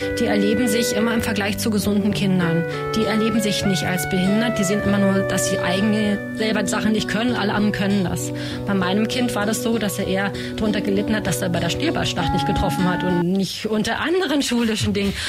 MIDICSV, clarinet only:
0, 0, Header, 1, 2, 480
1, 0, Start_track
1, 0, Tempo, 610376
1, 1894, Time_signature, 4, 2, 24, 8
1, 10395, End_track
2, 0, Start_track
2, 0, Title_t, "Clarinet"
2, 0, Program_c, 0, 71
2, 0, Note_on_c, 0, 71, 86
2, 184, Note_off_c, 0, 71, 0
2, 206, Note_on_c, 0, 71, 88
2, 1139, Note_off_c, 0, 71, 0
2, 1901, Note_on_c, 0, 71, 91
2, 2121, Note_off_c, 0, 71, 0
2, 2146, Note_on_c, 0, 69, 83
2, 2636, Note_on_c, 0, 73, 81
2, 2648, Note_off_c, 0, 69, 0
2, 2874, Note_on_c, 0, 78, 91
2, 2886, Note_off_c, 0, 73, 0
2, 3105, Note_off_c, 0, 78, 0
2, 3113, Note_on_c, 0, 78, 82
2, 3362, Note_on_c, 0, 76, 93
2, 3374, Note_off_c, 0, 78, 0
2, 3717, Note_on_c, 0, 74, 92
2, 3729, Note_off_c, 0, 76, 0
2, 5507, Note_off_c, 0, 74, 0
2, 9588, Note_on_c, 0, 61, 94
2, 10029, Note_off_c, 0, 61, 0
2, 10066, Note_on_c, 0, 62, 90
2, 10395, Note_off_c, 0, 62, 0
2, 10395, End_track
0, 0, End_of_file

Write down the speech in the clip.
Die erleben sich immer im Vergleich zu gesunden Kindern. Kindern. Die erleben sich nicht als behindert, die sehen immer nur, dass sie eigene selber Sachen nicht können, alle anderen können das. Bei meinem Kind war das so, dass er eher darunter gelitten hat, dass er bei der Schneeballschlacht nicht getroffen hat und nicht unter anderen schulischen Dingen.